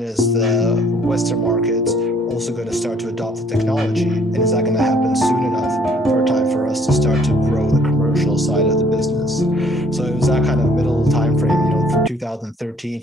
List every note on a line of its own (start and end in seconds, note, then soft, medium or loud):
0.18 3.51 A#2 soft
0.61 2.25 F3 soft
1.03 2.67 D4 soft
1.45 2.69 F4 soft
1.87 3.50 A#4 soft
2.71 3.52 F4 soft
3.54 6.85 A2 soft
3.96 5.60 F3 soft
4.37 6.01 A3 soft
4.79 6.04 C4 soft
4.79 5.19 G5 soft
5.21 6.85 F4 soft
5.21 5.61 A5 soft
5.63 5.83 F5 soft
5.84 6.04 D#5 soft
6.05 6.86 C4 soft
6.05 6.85 C5 soft
6.89 10.19 D2 soft
7.31 8.93 A2 soft
7.72 9.35 D3 soft
8.13 9.36 F3 soft
8.55 10.19 A3 soft
9.38 11.03 F3 soft
10.22 12.07 D2 medium
10.64 12.07 A2 soft
11.06 12.07 D3 soft
11.49 12.07 F3 soft
11.49 11.90 A5 medium
11.93 12.07 A3 soft
11.93 12.07 F5 medium